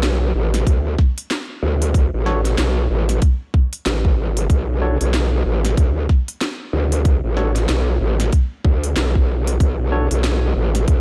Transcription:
Already playing: wobble bass B1
0.03 snare, closed hi-hat
0.35 wobble bass A1
0.54 snare, closed hi-hat
0.67 wobble bass D2, kick, closed hi-hat
0.98 kick, snare
1.18 closed hi-hat
1.31 snare, closed hi-hat
1.63 wobble bass D2
1.82 closed hi-hat
1.94 kick, closed hi-hat
2.14 wobble bass A1
2.26 tine electric piano D4 F#4 A4 C#5, snare
2.45 snare, closed hi-hat
2.58 wobble bass B1, snare, closed hi-hat
2.90 wobble bass A1
3.09 snare, closed hi-hat
3.22 kick, closed hi-hat
3.54 kick
3.73 closed hi-hat
3.86 wobble bass A1, snare, closed hi-hat
4.05 kick
4.30 wobble bass G#1
4.37 closed hi-hat
4.50 wobble bass B1, kick, closed hi-hat
4.82 tine electric piano D4 F#4 A4 C#5
5.01 wobble bass B1, closed hi-hat
5.14 snare, closed hi-hat
5.45 wobble bass A1
5.65 snare, closed hi-hat
5.77 wobble bass D2, kick, closed hi-hat
6.09 kick, snare
6.28 closed hi-hat
6.41 snare, closed hi-hat
6.73 wobble bass D2
6.92 closed hi-hat
7.05 kick, closed hi-hat
7.24 wobble bass A1
7.37 tine electric piano D4 F#4 A4 C#5, snare
7.56 snare, closed hi-hat
7.69 wobble bass B1, snare, closed hi-hat
8.01 wobble bass A1
8.20 snare, closed hi-hat
8.33 kick, closed hi-hat
8.65 wobble bass D2, kick
8.84 closed hi-hat
8.96 wobble bass B1, snare, closed hi-hat
9.15 kick
9.47 closed hi-hat
9.60 wobble bass B1, kick, closed hi-hat
9.92 tine electric piano D4 F#4 A4 C#5
10.11 wobble bass B1, closed hi-hat
10.24 snare, closed hi-hat
10.56 wobble bass A1
10.75 snare, closed hi-hat
10.88 wobble bass D2, kick, closed hi-hat

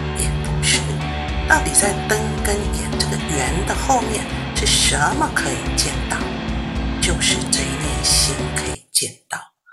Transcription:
Already playing: overdriven electric guitar D3 A3 D4 F#4
0.18 picked electric bass D2, kick, ride
0.46 picked electric bass D2, kick, ride
0.73 picked electric bass D2, snare, ride
1.00 picked electric bass D2, overdriven electric guitar D3 A3 D4 F#4, ride
1.27 picked electric bass D2, overdriven electric guitar D3 A3 D4 F#4, kick, ride
1.56 kick, ride
1.83 picked electric bass D2, snare, ride
2.11 picked electric bass D2, ride
2.38 picked electric bass D2, kick, ride
2.65 picked electric bass D2, kick, ride
2.92 picked electric bass D2, snare, ride
3.19 picked electric bass D2, overdriven electric guitar D3 A3 D4 F#4, ride
3.46 picked electric bass C2, overdriven electric guitar C3 E3 A3 C4 E4, kick, ride
3.74 picked electric bass C2, kick, ride
4.02 picked electric bass C2, snare, ride
4.30 picked electric bass C2, ride
4.56 picked electric bass C2, kick, ride
4.84 picked electric bass C2, kick, ride
5.11 picked electric bass C2, snare, ride
5.38 picked electric bass C2, overdriven electric guitar C3 E3 A3 C4 E4, ride
5.66 picked electric bass C2, overdriven electric guitar C3 E3 A3, kick, ride
5.70 overdriven electric guitar C4 E4
5.93 kick, ride
6.20 picked electric bass C2, snare, ride
6.48 picked electric bass C2, kick, ride
6.76 picked electric bass C2, kick, ride
7.03 picked electric bass C2, kick, ride
7.30 picked electric bass C2, snare, ride
7.57 picked electric bass C2, overdriven electric guitar C3 E3 A3 C4 E4, ride
7.83 picked electric bass D2, overdriven electric guitar D3 A3 D4 F#4, kick, crash
8.11 picked electric bass D2, kick, ride
8.39 picked electric bass D2, snare, ride
8.66 picked electric bass D2, ride

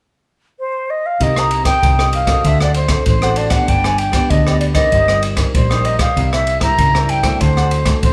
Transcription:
0.59 flute C5
0.90 flute D#5
1.06 flute F5
1.20 fingered electric bass C2, nylon-string guitar C3 A#3 D#4 G4, cavaquinho D#4 A#4 C5 D#5, flute D#5, kick, ride
1.35 cavaquinho A#4 C5 D#5, flute A#5, cross-stick
1.50 muted cavaquinho stroke, ride
1.64 nylon-string guitar A#3 D#4 G4, cavaquinho A#4 C5 D#5, flute G5, kick, cross-stick, ride
1.82 fingered electric bass C2, nylon-string guitar G2, cavaquinho D#4 A#4 C5 D#5, kick, ride
1.98 nylon-string guitar A#3 D#4 G4, cavaquinho A#4 C5 D#5, cross-stick
2.13 flute F5, ride
2.27 nylon-string guitar C4 F#4 A4, cavaquinho A#4 C5 D#5, kick, cross-stick, ride
2.44 fingered electric bass D2, nylon-string guitar D3, cavaquinho D4 C5 D5 F#5, flute E5, kick, ride
2.61 cavaquinho C5 D5 F#5, flute D5, cross-stick
2.74 flute C5, muted cavaquinho stroke, ride
2.88 nylon-string guitar C4 F#4 A4, kick, cross-stick, ride
3.06 fingered electric bass A1, nylon-string guitar A2, flute C5, kick, ride
3.22 nylon-string guitar C4 F#4 A4, cavaquinho C5 D5 F#5, cross-stick
3.36 cavaquinho D4 C5 D5 F#5, flute D5, ride
3.50 nylon-string guitar B3 D4 G4, cavaquinho C5 D5 F#5, flute F#5, kick, cross-stick, ride
3.68 fingered electric bass G1, nylon-string guitar G3, cavaquinho D4 G4 B4 D5, flute G5, kick, ride
3.84 cavaquinho G4 B4 D5, flute G#5, cross-stick
3.98 flute G5, muted cavaquinho stroke, ride
4.12 nylon-string guitar B3 D4 G4, cavaquinho G4 B4 D5, kick, cross-stick, ride
4.30 fingered electric bass D2, nylon-string guitar D3, cavaquinho D4 G4 B4 D5, flute D#5, kick, ride
4.47 nylon-string guitar B3 D4 G4, cavaquinho G4 B4 D5, cross-stick
4.60 flute D5, ride
4.74 nylon-string guitar C4 D#4 A#4, cavaquinho G4 B4 D5, flute D#5, kick, cross-stick, ride
4.92 fingered electric bass G1, nylon-string guitar G3, cavaquinho D#4 G4 C5 D#5, kick, ride
5.08 cavaquinho G4 C5 D#5, cross-stick
5.22 muted cavaquinho stroke, ride
5.37 nylon-string guitar C4 D#4 A#4, kick, cross-stick, ride
5.53 fingered electric bass A#1, nylon-string guitar G3, flute C5, kick, ride
5.70 nylon-string guitar C4 D#4 A#4, cavaquinho G4 C5 D#5, cross-stick
5.84 cavaquinho D#4 G4 C5 D#5, flute D#5, ride
5.99 nylon-string guitar G3 A#3, cavaquinho G4 C5 D#5, flute F5, kick, cross-stick, ride
6.17 fingered electric bass C2, nylon-string guitar C3, cavaquinho E4 A#4 C5 E5, kick, ride
6.32 cavaquinho A#4 C5 E5, flute E5, cross-stick
6.47 muted cavaquinho stroke, ride
6.60 nylon-string guitar G3 A#3 E4, cavaquinho A#4 C5 E5, flute A#5, kick, cross-stick, ride
6.78 fingered electric bass C#2, nylon-string guitar G2, cavaquinho E4 A#4 C5 E5, kick, ride
6.94 nylon-string guitar G3 A#3 E4, cavaquinho A#4 C5 E5, cross-stick
7.09 flute G5, ride
7.23 nylon-string guitar A3 C4 F#4, cavaquinho A#4 C5 E5, kick, cross-stick, ride
7.40 fingered electric bass D2, nylon-string guitar D3, cavaquinho D4 C5 D5 F#5, flute C5, kick, ride
7.57 cavaquinho C5 D5 F#5, cross-stick
7.71 muted cavaquinho stroke, ride
7.86 nylon-string guitar A3 C4 F#4, kick, cross-stick, ride
8.02 fingered electric bass A1, nylon-string guitar A2, flute C5, kick, ride

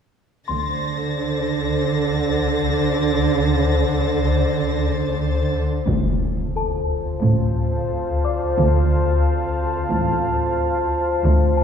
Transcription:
0.47 synth drone D2, double bass section D2, cello section D3, violin section C5 A6 A#6, celesta C6
5.87 synth drone D2, cello section D2, double bass section D2, ambient pad C5 F5 A5, impact
6.56 celesta A4 A5
7.22 double bass section A1, cello section A2
8.25 celesta D5 D6
8.56 double bass section D2, cello section D2
9.91 double bass section A1, cello section A2
11.24 cello section D2, double bass section D2, synth drone D2, ambient pad C5 D#5 G5
11.57 celesta A5

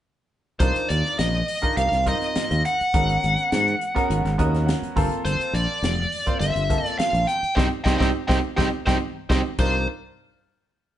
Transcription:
0.60 fingered electric bass C2, grand piano D4 D#4 F4 A#4, lead electric guitar C5, kick, closed hi-hat
0.76 muted fingered electric bass stroke, closed hi-hat
0.89 fingered electric bass D#2, lead electric guitar D5, closed hi-hat
1.05 snare
1.19 fingered electric bass A#1, lead electric guitar D#5, snare, closed hi-hat
1.48 open hi-hat
1.62 grand piano D4 D#4 F4 A#4, kick, closed hi-hat
1.77 fingered electric bass C2, lead electric guitar F5, closed hi-hat
1.92 fingered electric bass C2, snare, closed hi-hat
2.06 grand piano C4 D#4 F4 A#4, lead electric guitar D#5, kick, closed hi-hat
2.22 snare, closed hi-hat
2.36 muted fingered electric bass stroke, snare, closed hi-hat
2.51 fingered electric bass D#2, closed hi-hat
2.65 lead electric guitar F#5, closed hi-hat
2.81 muted fingered electric bass stroke, closed hi-hat
2.94 fingered electric bass G#1, grand piano B3 C#4 F#4 A#4, kick, closed hi-hat
3.09 closed hi-hat
3.23 fingered electric bass G#1, closed hi-hat
3.38 closed hi-hat
3.52 fingered electric bass G#2, snare, closed hi-hat
3.68 closed hi-hat
3.81 closed hi-hat
3.95 grand piano B3 C#4 F#4 A#4, kick, snare, closed hi-hat
4.10 fingered electric bass G#1, closed hi-hat
4.25 fingered electric bass G#1, snare, closed hi-hat
4.38 fingered electric bass D#2, grand piano B3 C#4 F#4 A#4 D#5, kick, closed hi-hat
4.55 snare, closed hi-hat
4.66 grand piano F#5, snare, closed hi-hat
4.82 muted fingered electric bass stroke, closed hi-hat
4.96 fingered electric bass G1, grand piano A#3 C4 F4 A4 A#5, kick, snare, open hi-hat
5.12 closed hi-hat
5.25 fingered electric bass G1, lead electric guitar C5, closed hi-hat
5.41 closed hi-hat
5.53 fingered electric bass A#1, lead electric guitar D5, closed hi-hat
5.83 fingered electric bass F1, snare, closed hi-hat
6.12 open hi-hat
6.26 grand piano A#3 C4 F4 C5, kick, closed hi-hat
6.40 fingered electric bass G1, lead electric guitar E5, closed hi-hat
6.56 fingered electric bass G1, closed hi-hat
6.69 grand piano A#3 C4 F4 A4, kick, closed hi-hat
6.86 lead electric guitar D5, snare, closed hi-hat
6.99 lead electric guitar F5, muted fingered electric bass stroke, snare, closed hi-hat
7.13 fingered electric bass A#1, closed hi-hat
7.27 lead electric guitar G5, snare, closed hi-hat
7.43 muted fingered electric bass stroke, closed hi-hat
7.55 fingered electric bass C2, grand piano C4 D#4 G4, lead electric guitar C5 D#5 G5, kick, snare
7.84 fingered electric bass C2, grand piano C4 D#4 G4, lead electric guitar C5 D#5 G5, kick, snare
7.98 fingered electric bass C2, grand piano C4 D#4 G4, lead electric guitar C5 D#5 G5, kick, snare
8.28 fingered electric bass C2, grand piano C4 D#4 G4, lead electric guitar C5 D#5 G5, kick, snare
8.57 fingered electric bass C2, grand piano C4 D#4 G4, lead electric guitar C5 D#5 G5, kick, snare
8.86 fingered electric bass C2, grand piano C4 D#4 G4, lead electric guitar C5 D#5 G5, kick, snare
9.29 fingered electric bass C2, grand piano C4 D#4 G4, lead electric guitar C5 D#5 G5, kick, snare
9.59 fingered electric bass C2, grand piano D4 D#4 F4 A#4, lead electric guitar C5, kick, crash

